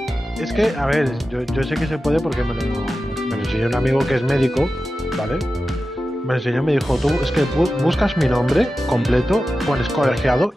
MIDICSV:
0, 0, Header, 1, 7, 480
1, 0, Start_track
1, 0, Tempo, 560748
1, 69, Time_signature, 4, 2, 24, 8
1, 8940, End_track
2, 0, Start_track
2, 0, Title_t, "Lead electric guitar"
2, 0, Program_c, 0, 29
2, 69, Note_on_c, 0, 77, 82
2, 516, Note_off_c, 0, 77, 0
2, 1993, Note_on_c, 0, 67, 92
2, 2677, Note_off_c, 0, 67, 0
2, 2709, Note_on_c, 0, 67, 87
2, 2948, Note_on_c, 0, 71, 101
2, 2957, Note_off_c, 0, 67, 0
2, 3658, Note_off_c, 0, 71, 0
2, 3668, Note_on_c, 0, 71, 99
2, 3903, Note_off_c, 0, 71, 0
2, 3907, Note_on_c, 0, 69, 87
2, 5554, Note_off_c, 0, 69, 0
2, 6071, Note_on_c, 0, 71, 80
2, 6310, Note_off_c, 0, 71, 0
2, 6314, Note_on_c, 0, 72, 90
2, 6789, Note_on_c, 0, 74, 93
2, 6806, Note_off_c, 0, 72, 0
2, 7236, Note_off_c, 0, 74, 0
2, 7271, Note_on_c, 0, 74, 94
2, 7717, Note_off_c, 0, 74, 0
2, 7754, Note_on_c, 0, 72, 101
2, 8225, Note_off_c, 0, 72, 0
2, 8235, Note_on_c, 0, 72, 96
2, 8291, Note_on_c, 0, 74, 82
2, 8294, Note_off_c, 0, 72, 0
2, 8350, Note_off_c, 0, 74, 0
2, 8356, Note_on_c, 0, 72, 97
2, 8715, Note_on_c, 0, 74, 101
2, 8723, Note_off_c, 0, 72, 0
2, 8940, Note_off_c, 0, 74, 0
2, 8940, End_track
3, 0, Start_track
3, 0, Title_t, "Synth keys"
3, 0, Program_c, 1, 88
3, 307, Note_on_c, 1, 62, 66
3, 307, Note_on_c, 1, 65, 79
3, 308, Note_on_c, 1, 58, 72
3, 489, Note_off_c, 1, 58, 0
3, 489, Note_off_c, 1, 62, 0
3, 489, Note_off_c, 1, 65, 0
3, 786, Note_on_c, 1, 62, 77
3, 786, Note_on_c, 1, 64, 96
3, 787, Note_on_c, 1, 58, 86
3, 968, Note_off_c, 1, 62, 0
3, 968, Note_off_c, 1, 64, 0
3, 969, Note_off_c, 1, 58, 0
3, 1269, Note_on_c, 1, 62, 83
3, 1270, Note_on_c, 1, 58, 87
3, 1271, Note_on_c, 1, 65, 98
3, 1450, Note_off_c, 1, 58, 0
3, 1450, Note_off_c, 1, 62, 0
3, 1451, Note_off_c, 1, 65, 0
3, 1509, Note_on_c, 1, 77, 72
3, 1733, Note_off_c, 1, 77, 0
3, 1749, Note_on_c, 1, 65, 96
3, 1749, Note_on_c, 1, 81, 70
3, 1750, Note_on_c, 1, 58, 88
3, 1750, Note_on_c, 1, 62, 81
3, 1930, Note_off_c, 1, 58, 0
3, 1930, Note_off_c, 1, 62, 0
3, 1930, Note_off_c, 1, 65, 0
3, 1973, Note_off_c, 1, 81, 0
3, 2231, Note_on_c, 1, 67, 81
3, 2232, Note_on_c, 1, 59, 74
3, 2232, Note_on_c, 1, 62, 65
3, 2410, Note_off_c, 1, 67, 0
3, 2411, Note_off_c, 1, 59, 0
3, 2411, Note_off_c, 1, 62, 0
3, 2711, Note_on_c, 1, 59, 74
3, 2711, Note_on_c, 1, 67, 76
3, 2712, Note_on_c, 1, 62, 65
3, 2891, Note_off_c, 1, 59, 0
3, 2891, Note_off_c, 1, 62, 0
3, 2891, Note_off_c, 1, 67, 0
3, 3191, Note_on_c, 1, 67, 82
3, 3192, Note_on_c, 1, 59, 75
3, 3193, Note_on_c, 1, 62, 70
3, 3371, Note_off_c, 1, 59, 0
3, 3371, Note_off_c, 1, 62, 0
3, 3371, Note_off_c, 1, 67, 0
3, 3671, Note_on_c, 1, 59, 75
3, 3671, Note_on_c, 1, 62, 68
3, 3671, Note_on_c, 1, 64, 83
3, 3851, Note_off_c, 1, 59, 0
3, 3851, Note_off_c, 1, 62, 0
3, 3851, Note_off_c, 1, 64, 0
3, 4151, Note_on_c, 1, 60, 75
3, 4151, Note_on_c, 1, 69, 83
3, 4152, Note_on_c, 1, 65, 68
3, 4331, Note_off_c, 1, 60, 0
3, 4331, Note_off_c, 1, 65, 0
3, 4331, Note_off_c, 1, 69, 0
3, 4632, Note_on_c, 1, 60, 87
3, 4632, Note_on_c, 1, 65, 78
3, 4632, Note_on_c, 1, 69, 92
3, 4811, Note_off_c, 1, 60, 0
3, 4811, Note_off_c, 1, 65, 0
3, 4811, Note_off_c, 1, 69, 0
3, 5110, Note_on_c, 1, 69, 97
3, 5111, Note_on_c, 1, 60, 85
3, 5111, Note_on_c, 1, 65, 79
3, 5290, Note_off_c, 1, 69, 0
3, 5291, Note_off_c, 1, 60, 0
3, 5291, Note_off_c, 1, 65, 0
3, 5588, Note_on_c, 1, 65, 80
3, 5589, Note_on_c, 1, 60, 85
3, 5589, Note_on_c, 1, 69, 94
3, 5769, Note_off_c, 1, 65, 0
3, 5770, Note_off_c, 1, 60, 0
3, 5770, Note_off_c, 1, 69, 0
3, 6066, Note_on_c, 1, 62, 76
3, 6066, Note_on_c, 1, 67, 70
3, 6066, Note_on_c, 1, 72, 86
3, 6248, Note_off_c, 1, 62, 0
3, 6248, Note_off_c, 1, 67, 0
3, 6248, Note_off_c, 1, 72, 0
3, 6547, Note_on_c, 1, 62, 74
3, 6547, Note_on_c, 1, 72, 82
3, 6548, Note_on_c, 1, 67, 70
3, 6729, Note_off_c, 1, 62, 0
3, 6729, Note_off_c, 1, 67, 0
3, 6729, Note_off_c, 1, 72, 0
3, 7027, Note_on_c, 1, 62, 78
3, 7027, Note_on_c, 1, 67, 70
3, 7028, Note_on_c, 1, 72, 84
3, 7209, Note_off_c, 1, 62, 0
3, 7209, Note_off_c, 1, 67, 0
3, 7209, Note_off_c, 1, 72, 0
3, 7510, Note_on_c, 1, 62, 78
3, 7510, Note_on_c, 1, 67, 73
3, 7510, Note_on_c, 1, 71, 86
3, 7690, Note_off_c, 1, 62, 0
3, 7690, Note_off_c, 1, 67, 0
3, 7690, Note_off_c, 1, 71, 0
3, 7988, Note_on_c, 1, 62, 79
3, 7988, Note_on_c, 1, 65, 71
3, 7988, Note_on_c, 1, 70, 87
3, 8169, Note_off_c, 1, 62, 0
3, 8169, Note_off_c, 1, 65, 0
3, 8169, Note_off_c, 1, 70, 0
3, 8467, Note_on_c, 1, 62, 79
3, 8467, Note_on_c, 1, 65, 70
3, 8467, Note_on_c, 1, 70, 86
3, 8649, Note_off_c, 1, 62, 0
3, 8649, Note_off_c, 1, 65, 0
3, 8649, Note_off_c, 1, 70, 0
3, 8940, End_track
4, 0, Start_track
4, 0, Title_t, "Analog synth pad"
4, 0, Program_c, 2, 89
4, 5830, Note_on_c, 2, 55, 90
4, 5830, Note_on_c, 2, 60, 81
4, 5830, Note_on_c, 2, 62, 98
4, 7731, Note_off_c, 2, 55, 0
4, 7731, Note_off_c, 2, 60, 0
4, 7751, Note_on_c, 2, 58, 91
4, 7752, Note_on_c, 2, 60, 78
4, 8940, Note_off_c, 2, 58, 0
4, 8940, Note_off_c, 2, 60, 0
4, 8940, Note_off_c, 2, 62, 0
4, 8940, End_track
5, 0, Start_track
5, 0, Title_t, "Synth pluck"
5, 0, Program_c, 3, 84
5, 5830, Note_on_c, 3, 50, 95
5, 5926, Note_off_c, 3, 50, 0
5, 5950, Note_on_c, 3, 55, 73
5, 6047, Note_off_c, 3, 55, 0
5, 6070, Note_on_c, 3, 60, 84
5, 6167, Note_off_c, 3, 60, 0
5, 6191, Note_on_c, 3, 67, 81
5, 6287, Note_off_c, 3, 67, 0
5, 6311, Note_on_c, 3, 74, 92
5, 6407, Note_off_c, 3, 74, 0
5, 6431, Note_on_c, 3, 67, 78
5, 6527, Note_off_c, 3, 67, 0
5, 6550, Note_on_c, 3, 60, 81
5, 6647, Note_off_c, 3, 60, 0
5, 6910, Note_on_c, 3, 55, 77
5, 7007, Note_off_c, 3, 55, 0
5, 7030, Note_on_c, 3, 60, 83
5, 7127, Note_off_c, 3, 60, 0
5, 7271, Note_on_c, 3, 74, 91
5, 7367, Note_off_c, 3, 74, 0
5, 7390, Note_on_c, 3, 67, 79
5, 7487, Note_off_c, 3, 67, 0
5, 7510, Note_on_c, 3, 60, 84
5, 7606, Note_off_c, 3, 60, 0
5, 7629, Note_on_c, 3, 55, 77
5, 7726, Note_off_c, 3, 55, 0
5, 7750, Note_on_c, 3, 50, 97
5, 7846, Note_off_c, 3, 50, 0
5, 7871, Note_on_c, 3, 58, 77
5, 7967, Note_off_c, 3, 58, 0
5, 7990, Note_on_c, 3, 60, 87
5, 8087, Note_off_c, 3, 60, 0
5, 8111, Note_on_c, 3, 65, 79
5, 8207, Note_off_c, 3, 65, 0
5, 8231, Note_on_c, 3, 74, 93
5, 8327, Note_off_c, 3, 74, 0
5, 8350, Note_on_c, 3, 65, 80
5, 8447, Note_off_c, 3, 65, 0
5, 8471, Note_on_c, 3, 60, 78
5, 8567, Note_off_c, 3, 60, 0
5, 8832, Note_on_c, 3, 58, 76
5, 8928, Note_off_c, 3, 58, 0
5, 8940, End_track
6, 0, Start_track
6, 0, Title_t, "Analog synth bass"
6, 0, Program_c, 4, 38
6, 70, Note_on_c, 4, 34, 114
6, 174, Note_off_c, 4, 34, 0
6, 192, Note_on_c, 4, 34, 101
6, 296, Note_off_c, 4, 34, 0
6, 430, Note_on_c, 4, 34, 97
6, 534, Note_off_c, 4, 34, 0
6, 670, Note_on_c, 4, 34, 91
6, 774, Note_off_c, 4, 34, 0
6, 910, Note_on_c, 4, 46, 100
6, 1014, Note_off_c, 4, 46, 0
6, 1029, Note_on_c, 4, 34, 105
6, 1134, Note_off_c, 4, 34, 0
6, 1271, Note_on_c, 4, 46, 110
6, 1375, Note_off_c, 4, 46, 0
6, 1510, Note_on_c, 4, 34, 91
6, 1614, Note_off_c, 4, 34, 0
6, 1749, Note_on_c, 4, 34, 89
6, 1853, Note_off_c, 4, 34, 0
6, 1991, Note_on_c, 4, 31, 105
6, 2094, Note_off_c, 4, 31, 0
6, 2109, Note_on_c, 4, 31, 97
6, 2214, Note_off_c, 4, 31, 0
6, 2349, Note_on_c, 4, 31, 103
6, 2454, Note_off_c, 4, 31, 0
6, 2590, Note_on_c, 4, 31, 90
6, 2694, Note_off_c, 4, 31, 0
6, 2831, Note_on_c, 4, 43, 91
6, 2935, Note_off_c, 4, 43, 0
6, 2950, Note_on_c, 4, 31, 101
6, 3054, Note_off_c, 4, 31, 0
6, 3192, Note_on_c, 4, 43, 98
6, 3295, Note_off_c, 4, 43, 0
6, 3430, Note_on_c, 4, 31, 95
6, 3534, Note_off_c, 4, 31, 0
6, 3670, Note_on_c, 4, 31, 92
6, 3774, Note_off_c, 4, 31, 0
6, 3911, Note_on_c, 4, 29, 103
6, 4015, Note_off_c, 4, 29, 0
6, 4030, Note_on_c, 4, 29, 93
6, 4134, Note_off_c, 4, 29, 0
6, 4270, Note_on_c, 4, 29, 97
6, 4374, Note_off_c, 4, 29, 0
6, 4509, Note_on_c, 4, 29, 97
6, 4614, Note_off_c, 4, 29, 0
6, 4750, Note_on_c, 4, 41, 92
6, 4854, Note_off_c, 4, 41, 0
6, 5830, Note_on_c, 4, 36, 113
6, 5934, Note_off_c, 4, 36, 0
6, 5949, Note_on_c, 4, 36, 104
6, 6053, Note_off_c, 4, 36, 0
6, 6190, Note_on_c, 4, 36, 101
6, 6294, Note_off_c, 4, 36, 0
6, 6429, Note_on_c, 4, 36, 101
6, 6534, Note_off_c, 4, 36, 0
6, 6670, Note_on_c, 4, 48, 96
6, 6774, Note_off_c, 4, 48, 0
6, 6790, Note_on_c, 4, 36, 116
6, 6894, Note_off_c, 4, 36, 0
6, 7030, Note_on_c, 4, 48, 109
6, 7134, Note_off_c, 4, 48, 0
6, 7271, Note_on_c, 4, 36, 97
6, 7375, Note_off_c, 4, 36, 0
6, 7510, Note_on_c, 4, 36, 89
6, 7614, Note_off_c, 4, 36, 0
6, 7749, Note_on_c, 4, 34, 114
6, 7854, Note_off_c, 4, 34, 0
6, 7870, Note_on_c, 4, 34, 108
6, 7974, Note_off_c, 4, 34, 0
6, 8109, Note_on_c, 4, 34, 101
6, 8214, Note_off_c, 4, 34, 0
6, 8350, Note_on_c, 4, 34, 95
6, 8454, Note_off_c, 4, 34, 0
6, 8589, Note_on_c, 4, 46, 106
6, 8694, Note_off_c, 4, 46, 0
6, 8709, Note_on_c, 4, 34, 106
6, 8814, Note_off_c, 4, 34, 0
6, 8940, End_track
7, 0, Start_track
7, 0, Title_t, "Drums"
7, 70, Note_on_c, 9, 36, 110
7, 70, Note_on_c, 9, 42, 70
7, 156, Note_off_c, 9, 36, 0
7, 156, Note_off_c, 9, 42, 0
7, 312, Note_on_c, 9, 42, 65
7, 397, Note_off_c, 9, 42, 0
7, 431, Note_on_c, 9, 42, 46
7, 516, Note_off_c, 9, 42, 0
7, 550, Note_on_c, 9, 38, 109
7, 552, Note_on_c, 9, 42, 67
7, 636, Note_off_c, 9, 38, 0
7, 637, Note_off_c, 9, 42, 0
7, 794, Note_on_c, 9, 42, 83
7, 880, Note_off_c, 9, 42, 0
7, 911, Note_on_c, 9, 42, 47
7, 997, Note_off_c, 9, 42, 0
7, 1030, Note_on_c, 9, 36, 88
7, 1031, Note_on_c, 9, 42, 65
7, 1115, Note_off_c, 9, 36, 0
7, 1117, Note_off_c, 9, 42, 0
7, 1268, Note_on_c, 9, 42, 70
7, 1271, Note_on_c, 9, 36, 86
7, 1354, Note_off_c, 9, 42, 0
7, 1357, Note_off_c, 9, 36, 0
7, 1393, Note_on_c, 9, 42, 55
7, 1478, Note_off_c, 9, 42, 0
7, 1512, Note_on_c, 9, 38, 106
7, 1512, Note_on_c, 9, 42, 78
7, 1597, Note_off_c, 9, 38, 0
7, 1597, Note_off_c, 9, 42, 0
7, 1750, Note_on_c, 9, 42, 65
7, 1836, Note_off_c, 9, 42, 0
7, 1871, Note_on_c, 9, 42, 53
7, 1956, Note_off_c, 9, 42, 0
7, 1990, Note_on_c, 9, 36, 113
7, 1990, Note_on_c, 9, 42, 68
7, 2076, Note_off_c, 9, 36, 0
7, 2076, Note_off_c, 9, 42, 0
7, 2230, Note_on_c, 9, 36, 97
7, 2232, Note_on_c, 9, 42, 67
7, 2316, Note_off_c, 9, 36, 0
7, 2318, Note_off_c, 9, 42, 0
7, 2351, Note_on_c, 9, 42, 48
7, 2437, Note_off_c, 9, 42, 0
7, 2471, Note_on_c, 9, 38, 107
7, 2472, Note_on_c, 9, 42, 66
7, 2556, Note_off_c, 9, 38, 0
7, 2558, Note_off_c, 9, 42, 0
7, 2713, Note_on_c, 9, 42, 79
7, 2799, Note_off_c, 9, 42, 0
7, 2831, Note_on_c, 9, 42, 46
7, 2916, Note_off_c, 9, 42, 0
7, 2950, Note_on_c, 9, 36, 88
7, 2952, Note_on_c, 9, 42, 69
7, 3035, Note_off_c, 9, 36, 0
7, 3037, Note_off_c, 9, 42, 0
7, 3188, Note_on_c, 9, 42, 70
7, 3192, Note_on_c, 9, 36, 90
7, 3274, Note_off_c, 9, 42, 0
7, 3277, Note_off_c, 9, 36, 0
7, 3313, Note_on_c, 9, 42, 55
7, 3399, Note_off_c, 9, 42, 0
7, 3433, Note_on_c, 9, 38, 106
7, 3433, Note_on_c, 9, 42, 80
7, 3519, Note_off_c, 9, 38, 0
7, 3519, Note_off_c, 9, 42, 0
7, 3672, Note_on_c, 9, 42, 66
7, 3757, Note_off_c, 9, 42, 0
7, 3792, Note_on_c, 9, 42, 54
7, 3878, Note_off_c, 9, 42, 0
7, 3911, Note_on_c, 9, 36, 114
7, 3912, Note_on_c, 9, 42, 69
7, 3997, Note_off_c, 9, 36, 0
7, 3998, Note_off_c, 9, 42, 0
7, 4153, Note_on_c, 9, 42, 68
7, 4238, Note_off_c, 9, 42, 0
7, 4272, Note_on_c, 9, 42, 49
7, 4357, Note_off_c, 9, 42, 0
7, 4390, Note_on_c, 9, 38, 110
7, 4392, Note_on_c, 9, 42, 69
7, 4476, Note_off_c, 9, 38, 0
7, 4477, Note_off_c, 9, 42, 0
7, 4630, Note_on_c, 9, 36, 93
7, 4632, Note_on_c, 9, 42, 82
7, 4716, Note_off_c, 9, 36, 0
7, 4718, Note_off_c, 9, 42, 0
7, 4750, Note_on_c, 9, 42, 46
7, 4836, Note_off_c, 9, 42, 0
7, 4869, Note_on_c, 9, 38, 85
7, 4870, Note_on_c, 9, 36, 108
7, 4955, Note_off_c, 9, 36, 0
7, 4955, Note_off_c, 9, 38, 0
7, 5829, Note_on_c, 9, 42, 73
7, 5829, Note_on_c, 9, 49, 100
7, 5830, Note_on_c, 9, 36, 117
7, 5915, Note_off_c, 9, 36, 0
7, 5915, Note_off_c, 9, 42, 0
7, 5915, Note_off_c, 9, 49, 0
7, 6069, Note_on_c, 9, 36, 102
7, 6070, Note_on_c, 9, 42, 69
7, 6155, Note_off_c, 9, 36, 0
7, 6155, Note_off_c, 9, 42, 0
7, 6189, Note_on_c, 9, 42, 50
7, 6275, Note_off_c, 9, 42, 0
7, 6310, Note_on_c, 9, 38, 119
7, 6311, Note_on_c, 9, 42, 72
7, 6395, Note_off_c, 9, 38, 0
7, 6397, Note_off_c, 9, 42, 0
7, 6552, Note_on_c, 9, 42, 87
7, 6638, Note_off_c, 9, 42, 0
7, 6669, Note_on_c, 9, 42, 48
7, 6755, Note_off_c, 9, 42, 0
7, 6789, Note_on_c, 9, 36, 96
7, 6790, Note_on_c, 9, 42, 69
7, 6875, Note_off_c, 9, 36, 0
7, 6875, Note_off_c, 9, 42, 0
7, 7027, Note_on_c, 9, 42, 73
7, 7031, Note_on_c, 9, 36, 93
7, 7113, Note_off_c, 9, 42, 0
7, 7116, Note_off_c, 9, 36, 0
7, 7150, Note_on_c, 9, 42, 56
7, 7236, Note_off_c, 9, 42, 0
7, 7270, Note_on_c, 9, 38, 118
7, 7270, Note_on_c, 9, 42, 86
7, 7355, Note_off_c, 9, 38, 0
7, 7355, Note_off_c, 9, 42, 0
7, 7508, Note_on_c, 9, 46, 66
7, 7594, Note_off_c, 9, 46, 0
7, 7628, Note_on_c, 9, 42, 58
7, 7714, Note_off_c, 9, 42, 0
7, 7747, Note_on_c, 9, 42, 71
7, 7749, Note_on_c, 9, 36, 121
7, 7833, Note_off_c, 9, 42, 0
7, 7835, Note_off_c, 9, 36, 0
7, 7988, Note_on_c, 9, 42, 69
7, 8074, Note_off_c, 9, 42, 0
7, 8108, Note_on_c, 9, 42, 50
7, 8194, Note_off_c, 9, 42, 0
7, 8228, Note_on_c, 9, 38, 119
7, 8229, Note_on_c, 9, 42, 75
7, 8313, Note_off_c, 9, 38, 0
7, 8314, Note_off_c, 9, 42, 0
7, 8470, Note_on_c, 9, 42, 87
7, 8556, Note_off_c, 9, 42, 0
7, 8588, Note_on_c, 9, 42, 47
7, 8674, Note_off_c, 9, 42, 0
7, 8708, Note_on_c, 9, 42, 75
7, 8709, Note_on_c, 9, 36, 96
7, 8794, Note_off_c, 9, 42, 0
7, 8795, Note_off_c, 9, 36, 0
7, 8940, End_track
0, 0, End_of_file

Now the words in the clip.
Es que, a ver, yo, yo sé que se puede porque me lo, me, me lo enseñó un amigo que es médico, ¿vale? Me lo enseñó, me dijo, tú es que bu- buscas mi nombre completo, pones colegiado